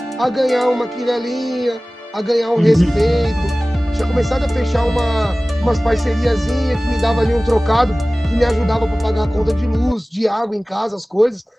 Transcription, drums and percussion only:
0.12 closed hi-hat soft
0.24 kick loud
0.49 closed hi-hat medium
0.61 closed hi-hat soft
0.61 mid tom medium
2.74 kick loud
2.74 crash loud
3.00 closed hi-hat medium
3.24 kick loud
3.37 mid tom medium
3.49 closed hi-hat medium
3.74 kick loud
3.99 closed hi-hat medium
4.12 mid tom medium
4.24 kick loud
4.49 closed hi-hat medium
4.74 kick loud
4.87 mid tom medium
4.99 closed hi-hat medium
5.24 kick loud
5.49 closed hi-hat medium
5.61 mid tom medium
5.75 kick loud
5.99 closed hi-hat medium
6.25 kick loud
6.36 mid tom medium
6.49 closed hi-hat medium
6.75 kick loud
6.99 closed hi-hat medium
7.12 mid tom medium
7.25 kick loud
7.50 closed hi-hat medium
7.75 kick loud
7.88 mid tom medium
8.00 closed hi-hat medium
8.25 kick loud
8.50 closed hi-hat medium
8.62 mid tom medium
8.74 kick loud
9.00 closed hi-hat medium
9.25 kick loud
9.37 mid tom medium
9.50 closed hi-hat medium
9.75 kick loud

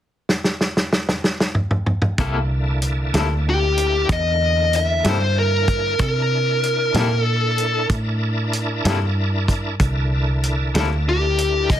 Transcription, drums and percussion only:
0.29 snare medium
0.44 snare medium
0.61 snare medium
0.77 snare medium
0.93 snare medium
1.09 snare medium
1.24 snare medium
1.40 snare medium
1.55 mid tom medium
1.71 mid tom medium
1.86 mid tom medium
2.02 mid tom medium
2.18 kick medium
2.18 closed hi-hat medium
2.82 closed hi-hat medium
3.14 snare medium
3.14 closed hi-hat medium
3.78 closed hi-hat medium
4.09 kick loud
4.09 closed hi-hat medium
4.73 closed hi-hat medium
5.04 snare loud
5.04 closed hi-hat medium
5.68 kick medium
5.68 closed hi-hat soft
5.99 kick medium
5.99 closed hi-hat medium
6.63 closed hi-hat soft
6.94 snare medium
6.94 closed hi-hat medium
7.58 closed hi-hat medium
7.89 kick medium
7.89 closed hi-hat medium
8.53 closed hi-hat medium
8.85 snare loud
8.85 closed hi-hat medium
9.48 kick medium
9.48 closed hi-hat medium
9.80 kick medium
9.80 closed hi-hat medium
10.43 closed hi-hat medium
10.75 snare medium
10.75 closed hi-hat medium
11.38 closed hi-hat medium
11.70 kick loud
11.70 closed hi-hat medium

